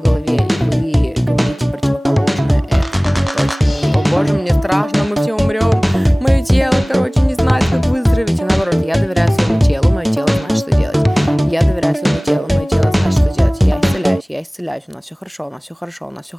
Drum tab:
CC |----------------|----------------|x---------------|----------------|
HH |x-x-x-x-x-x-x-x-|x-x-x-x-x-x-x-x-|x-x-x-x-x-x-x-x-|x-x-x-x-x-x-x-x-|
CB |----------------|----------------|----------------|--x-----------x-|
CP |----------------|--------xxxxxxxx|----------------|----------------|
SD |----o-------o---|----o-----------|----o-------o---|----o-------o---|
T2 |---o------------|---o------------|---o------------|---o------------|
BD |o-------o-------|------o-o-------|o-------o-------|------o-o-o-----|

CC |----------------|----------------|----------------|----------------|
HH |x-x-x-x-x-x-x-x-|x-x-x-x-x-x-x-x-|x-x-x-x-x-x-x-x-|x-x-x-x-x-x-x-x-|
CB |--x-----------x-|----------------|--x-----------x-|--x-----------x-|
CP |----------------|----------------|----------------|----------------|
SD |----o-------o---|----o-------o---|----o-------o---|----o-------o---|
T2 |---o------------|---o------------|---o------------|---o------------|
BD |o-------o-------|------o-o-------|o-------o-------|------o-o-o-----|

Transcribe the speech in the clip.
голове, и вы говорите противоположное этому. То есть не «О боже, мне страшно, мы все умрем, мое тело, короче, не знает, как выздороветь», а наоборот, я доверяю своему телу, мое тело знает, что делать. Я доверяю своему телу, мое тело знает, что делать. Я исцеляюсь, я исцеляюсь, у нас все хорошо, у нас все хорошо, у нас все